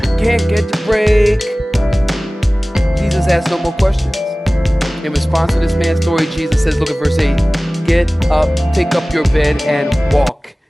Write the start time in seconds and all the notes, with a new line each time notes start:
0.02 E2 G3 B3 D4 E4 B4, kick, closed hi-hat
0.24 closed hi-hat
0.39 closed hi-hat
0.57 closed hi-hat
0.73 snare, clap, closed hi-hat
0.91 muted fingered electric bass stroke, closed hi-hat
1.07 A1 A4, kick, closed hi-hat
1.26 closed hi-hat
1.40 B4, closed hi-hat
1.59 muted fingered electric bass stroke
1.74 B1 G3 B3 D4 E4 D5, kick, closed hi-hat
1.93 kick, closed hi-hat
2.08 snare, clap, closed hi-hat
2.43 kick, closed hi-hat
2.63 closed hi-hat
2.75 D2 E3 F3 A3 C4 C5, kick, closed hi-hat
2.97 closed hi-hat
3.11 F5, closed hi-hat
3.29 closed hi-hat
3.46 snare, clap, closed hi-hat
3.64 muted fingered electric bass stroke, closed hi-hat
3.79 C2, kick, closed hi-hat
3.99 closed hi-hat
4.14 D5, closed hi-hat
4.46 D2 F3 A3 C4 E4 C5, kick, closed hi-hat
4.65 kick, closed hi-hat
4.81 snare, clap, closed hi-hat
5.15 D#2, closed hi-hat
5.35 closed hi-hat
5.48 E2 G3 B3 D4 E4 B4, kick, closed hi-hat
5.70 closed hi-hat
5.84 closed hi-hat
6.02 closed hi-hat
6.19 snare, clap, closed hi-hat
6.36 muted fingered electric bass stroke, closed hi-hat
6.52 D2 A4, kick, closed hi-hat
6.71 closed hi-hat
6.86 B4, closed hi-hat
7.04 E2, closed hi-hat
7.19 E3 G3 B3 D4 E4 D5, kick, closed hi-hat
7.38 kick, closed hi-hat
7.54 E3, snare, clap, closed hi-hat
7.74 closed hi-hat
7.88 E2, kick, closed hi-hat
8.08 closed hi-hat
8.20 D2 C3 D3 E3 F3 A3 C4 D4 C5, kick, closed hi-hat
8.42 closed hi-hat
8.57 F5, closed hi-hat
8.75 closed hi-hat
8.92 snare, clap, closed hi-hat
9.09 muted fingered electric bass stroke, closed hi-hat
9.25 C2, kick, closed hi-hat
9.44 closed hi-hat
9.59 D5, closed hi-hat
9.92 D2 F3 A3 C4 E4 C5, kick, closed hi-hat
10.11 kick, closed hi-hat